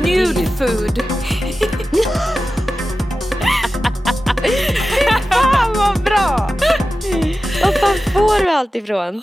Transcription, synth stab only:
X:1
M:4/4
L:1/16
Q:1/4=142
K:Fphr
V:1 name="Synth stab" clef=bass
[F,A,C] z2 [F,A,C]2 z [F,A,C] z3 [F,A,C] z2 [F,A,C] z2 | [F,A,C] z2 [F,A,C]2 z [F,A,C] z3 [F,A,C] z2 [F,A,C] z2 | [F,A,C] z2 [F,A,C]2 z [F,A,C] z3 [F,A,C] z2 [F,A,C] z2 | [F,A,C] z2 [F,A,C]2 z [F,A,C] z3 [F,A,C] z2 [F,A,C] z2 |
[F,A,C] z2 [F,A,C]2 z [F,A,C] z3 [F,A,C] z2 [F,A,C] z2 |]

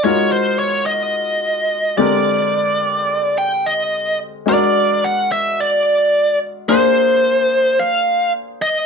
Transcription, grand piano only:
X:1
M:4/4
L:1/8
Q:1/4=108
K:Bbmix
V:1 name="Grand piano"
[A,EF_GB]6- [A,EFGB] [D,A,C=GB]- | [D,A,CGB]6- [D,A,CGB] z | [A,_D=D^FB]8 | [B,DAc]8 |]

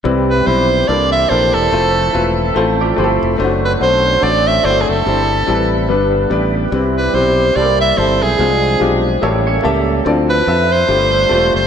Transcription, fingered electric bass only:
X:1
M:4/4
L:1/8
Q:"Swing" 1/4=144
K:C
V:1 name="Fingered electric bass" clef=bass
C,,2 B,,,2 C,,2 _B,,, E,,, | F,,,2 E,,,2 A,,,2 G,,, F,,, | ^F,,,2 B,,,2 A,,,2 G,,, F,,, | G,,,2 A,,,2 G,,,2 A,,,2 |
C,,2 B,,,2 C,,2 G,,, B,,, | C,,2 B,,,2 A,,,2 ^C,,2 | D,,2 F,,2 G,,,2 E,,, ^F,,, |]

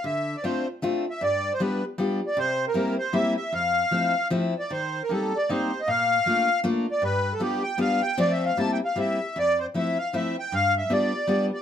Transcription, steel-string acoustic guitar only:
X:1
M:3/4
L:1/8
Q:"Swing" 1/4=155
K:F
V:1 name="Steel-string acoustic guitar"
D,2 [A,CDF] z [A,CDF] z | G,,2 [G,=B,DF] z [G,B,DF] z | C,2 [G,B,CE] z [G,B,CE] z | F,,2 [F,A,CE] z [F,A,CE] z |
_E,2 [G,B,C_E] z [G,B,CE] z | B,,2 [A,B,DF] z [A,B,DF] z | G,,2 [G,=B,DF] z [G,B,DF] z | [F,A,CF]2 [G,B,CE] z [G,B,CE] z |
F,,2 [F,A,CE] z [F,A,CE] z | G,,2 [G,=B,DF] z [G,B,DF] z |]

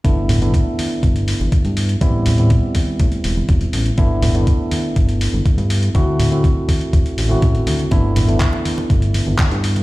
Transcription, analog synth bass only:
X:1
M:4/4
L:1/16
Q:1/4=122
K:G
V:1 name="Analog synth bass" clef=bass
G,,,4- G,,, z3 G,,,3 G,,, z G,,3 | A,,,4- A,,, z3 A,, E,,, E,,, z E,,, z A,,, z | G,,,4- G,,, z3 G,,,3 G,,, z G,,3 | D,,4- D,, z3 D,,, A,,, A,,, z A,,, z D,, z |
G,,,4- G,,, z3 G,,,3 G,,, z G,,3 |]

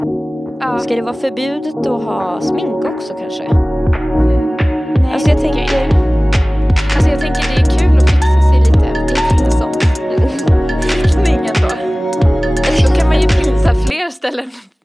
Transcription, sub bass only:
X:1
M:4/4
L:1/8
Q:"Swing 16ths" 1/4=138
K:Ebm
V:1 name="Sub bass" clef=bass
z8 | z8 | E,,,3 B,,, z4 | E,,,3 B,,, A,,,4 |
E,,,3 B,,, D,,4 | E,,,3 B,,, z4 | E,,,3 B,,, z4 | E,,,3 B,,, A,,,4 |]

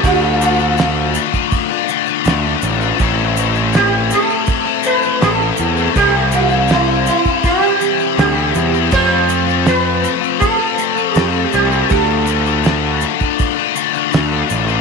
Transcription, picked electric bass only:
X:1
M:4/4
L:1/8
Q:1/4=81
K:Dm
V:1 name="Picked electric bass" clef=bass
D,,4 z2 D,, A,,, | A,,,4 z2 A,,, E,, | C,,4 z2 D,, E,, | F,,4 z2 F,, C,, |
D,,4 z2 D,, A,,, |]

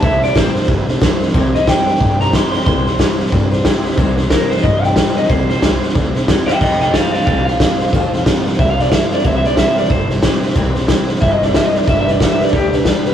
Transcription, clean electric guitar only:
X:1
M:4/4
L:1/8
Q:"Swing" 1/4=182
K:C
V:1 name="Clean electric guitar"
e d c2 z4 | z _e g3 _b c' c' | c'4 z4 | z2 _B c _e g2 e |
c c2 z4 [eg] | [_eg] [eg] [Af] [Af] [Af] f3- | f3 z (3e f d (3e f d | (3e e d (3e e d c z3 |
z4 (3e _e d (3=e _e d | (3e e d (3e e d G z3 |]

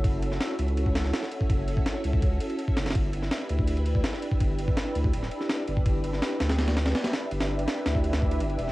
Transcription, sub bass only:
X:1
M:4/4
L:1/8
Q:1/4=165
K:Glyd
V:1 name="Sub bass" clef=bass
F,,,2 z C,,3 z2 | F,,,2 z C,, C,, z2 F,,, | G,,,2 z D,,3 z2 | G,,,2 z D,, D,,, z2 G,,, |
G,,,2 z D,,3 z2 | G,,,2 z D,,3 G,,, E,,, |]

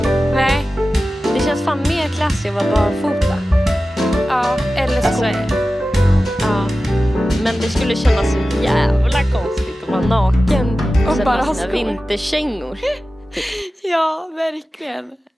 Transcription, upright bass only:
X:1
M:3/4
L:1/8
Q:"Swing" 1/4=132
K:G
V:1 name="Upright bass" clef=bass
E,,,2 G,,,2 D,,2 | G,,2 =F,,2 A,,2 | G,,2 F,,2 E,,2 | D,,2 C,,2 A,,,2 |
G,,,2 F,,, z A,,,2 | B,,, z E,,2 D,,2 | C,,2 B,,,2 C,, z | D,,2 B,,,2 A,,,2 |
G,,,6- | G,,,6 |]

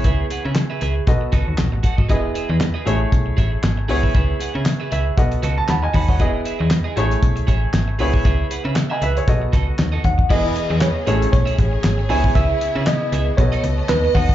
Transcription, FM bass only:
X:1
M:4/4
L:1/16
Q:"Swing 16ths" 1/4=117
K:E
V:1 name="FM bass" clef=bass
C,,2 z C,2 z C,,2 B,,, z C,, D,, B,,, A,,, z G,,, | E,,,2 z E,,2 z A,,,2 B,,,2 A,,,2 G,,,2 C,,2 | C,,2 z C,2 z C,,2 B,,,2 C,,2 D,,2 D,,2 | E,,,2 z E,,2 z A,,,2 B,,,2 A,,,2 G,,,2 C,,2 |
C,,2 z C,2 z C,,2 B,,,2 C,,2 D,,2 D,,2 | E,,,2 z E,,2 z A,,,2 B,,,2 A,,,2 G,,,2 C,,2 | C,,2 z C,2 z C,,2 B,,,2 C,,2 D,,2 D,,2 |]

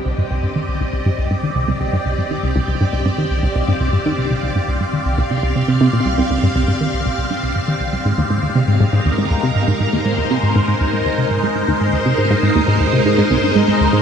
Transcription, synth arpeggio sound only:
X:1
M:4/4
L:1/16
Q:1/4=120
K:Cm
V:1 name="Synth arpeggio sound" clef=bass
C,, G,, C,, G,, E, C,, C,, C,, G,, C,, G,, E, C,, C,, C,, G,, | C,, G,, E, C,, C,, C,, G,, C,, G,, E, C,, C,, C,, G,, C,, G,, | E, C,, C,, C,, G,, C,, G,, E, C,, C,, C, C,, C, C, C, B,, | C,, C,, C,, G,, C,, G,, E, C,, C,, C,, G,, C,, G,, E, C,, C,, |
A,, E,, A,, E,, C, A,, A,, A,, E,, A,, E,, C, A,, A,, A,, E,, | A,, E,, C, A,, A,, A,, E,, A,, E,, C, A,, A,, A,, E,, A,, E,, | C, A,, A,, A,, E,, A,, E,, C, A,, A,, C,, G,, A,, A,, D,, A,, |]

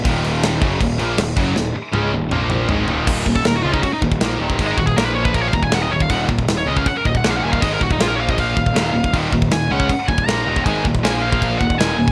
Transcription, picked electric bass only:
X:1
M:4/4
L:1/8
Q:1/4=158
K:Ebm
V:1 name="Picked electric bass" clef=bass
E,,,3 G,,, E,,, B,,, E,,, G,,, | E,,, z D,, E,,, B,,,2 A,,, E,,, | E,,, E,,, E,,, D,, z E,,, B,,, E,,, | A,,, E,,, B,,,3 E,,, E,,, E,,, |
E,,, E,,, E,,, D,, z E,,, B,,, E,,, | A,,, E,,, B,,,3 E,,, E,,, E,,, | E,,, E,,, E,,, D,, z E,,, B,,, E,,, | A,,, E,,, B,,,3 E,,, E,,, E,,, |]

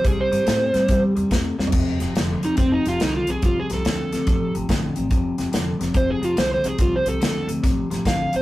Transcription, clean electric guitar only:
X:1
M:4/4
L:1/8
Q:"Swing" 1/4=142
K:Fmix
V:1 name="Clean electric guitar" clef=bass
[C,G,] [C,G,] [C,A,] [C,G,] [C,G,] [C,G,] [C,A,] [C,G,] | [F,,C,] [F,,C,] [F,,D,] [F,,C,] [F,,C,] [F,,C,] [F,,D,] [F,,C,] | [F,,C,] [F,,C,] [F,,D,] [F,,C,] [F,,C,] [F,,C,] [F,,D,] [F,,C,] | [F,,C,] [F,,C,] [F,,D,] [F,,C,] [F,,C,] [F,,C,] [F,,D,] [F,,C,] |
[F,,C,] [F,,C,] [F,,D,] [F,,C,] [F,,C,] [F,,C,] [F,,D,] [F,,C,] |]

